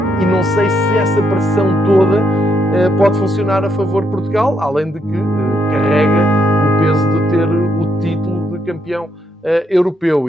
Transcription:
0.03 G#2 D#3 G#3 C4 A#4
1.20 G#4
5.04 G#2 D#3 G#3 C4 G#4

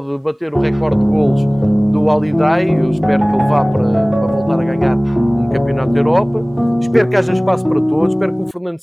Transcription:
0.55 C#2
0.91 G#2
1.26 C#3
1.62 G#2
2.33 E3
2.69 G#1
3.03 G#2 F#5
3.21 G#5
3.39 C#3 G#5
3.57 F#5
3.75 G#2
3.94 E5
4.12 C#5
4.28 C#5
4.47 E3
4.81 C#2
5.16 A#2
5.51 C#3
5.86 A#2
6.57 A#3
6.93 B2
7.28 F#3
7.65 D#4
8.00 F#3

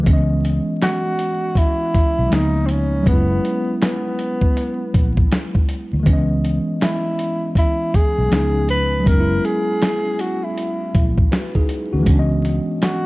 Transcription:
0.00 E3 G#3
0.06 C#2 B3 C#4, kick, closed hi-hat
0.13 D#5
0.45 closed hi-hat
0.82 F#4, snare, closed hi-hat
1.19 closed hi-hat
1.55 E4, kick, closed hi-hat
1.94 kick, closed hi-hat
2.19 B1
2.28 C#2 F3 G#3 A#3, closed hi-hat
2.33 B3 D#4, snare
2.66 C4, closed hi-hat
2.71 C#4
3.00 F#3 G#3
3.06 F#1 B3 C#4, kick, closed hi-hat
3.13 E4
3.45 closed hi-hat
3.82 B3, snare, closed hi-hat
4.19 closed hi-hat
4.41 kick
4.57 closed hi-hat
4.94 A#1, kick, closed hi-hat
5.17 kick
5.32 snare, closed hi-hat
5.55 kick
5.69 closed hi-hat
5.93 D2
6.00 D#3 G#3
6.06 C#2 E3 B3 C#4, kick, closed hi-hat
6.13 D#5
6.45 closed hi-hat
6.81 E4, snare, closed hi-hat
7.19 closed hi-hat
7.55 E4, kick, closed hi-hat
7.94 G#4, kick, closed hi-hat
8.18 B1
8.28 C#2 F3 G#3 C#4, closed hi-hat
8.33 B3 D#4, snare
8.69 B4, closed hi-hat
9.00 F#3 G#3
9.06 F#1 B3 C#4 A#4, kick, closed hi-hat
9.13 D#4
9.20 E4
9.45 G#4, closed hi-hat
9.82 snare, closed hi-hat
10.19 F#4, closed hi-hat
10.44 E4
10.58 closed hi-hat
10.95 A#1, kick, closed hi-hat
11.18 kick
11.32 F#4 B4, snare, closed hi-hat
11.55 D#4 G#4, kick
11.69 closed hi-hat
11.93 D2 C#4 F#4
11.99 E3 G#3
12.06 C#2 B3 C#4, kick, closed hi-hat
12.13 D4
12.19 D#5
12.45 closed hi-hat
12.82 F#4, snare, closed hi-hat

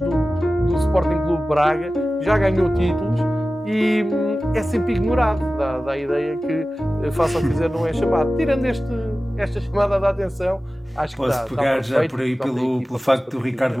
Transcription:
0.11 A#1 D#4
0.27 F2
0.42 F4
0.58 A#1
0.73 C#2 D#4
1.04 D#4
1.65 F4
1.95 C#4
2.26 G#1 D#4
2.57 F4
2.72 D#2
2.88 D#4
3.05 A#2
3.18 D#4
3.80 F4
4.12 C#4
4.42 A#1 D#4
4.61 F2
4.75 F4
4.92 A#1
5.07 C#2 D#4
5.40 D#4
6.09 F4
6.43 C#4
6.79 G#1 D#4
7.16 F4
7.35 D#2
7.54 D#4
7.75 A#2
7.93 A#1 A#3 C#4
8.01 F4
8.05 A#4

